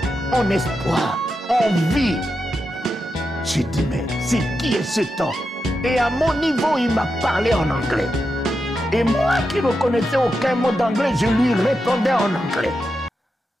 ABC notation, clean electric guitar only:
X:1
M:6/8
L:1/8
Q:3/8=64
K:F#mix
V:1 name="Clean electric guitar" clef=bass
C, B,,2 z3 | F,, F,, z2 E,2 | C, B,,2 z3 | F,, F,, z2 E,2 |
C, B,, C,2 E, C, | [F,,C,E,A,CF] [E,A,CF] [E,A,CF] [F,,C,E,A,CF] [E,A,CF]2 | [F,,C,E,A,CF] [E,A,CF] [E,A,CF] [F,,C,E,A,CF] [E,A,CF]2 |]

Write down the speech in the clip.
en espoir, en vie. J'ai dit, mais c'est qui est cet homme? Et à mon niveau, il m'a parlé en anglais. Et moi qui ne connaissais aucun mot d'anglais, je lui répondais en anglais.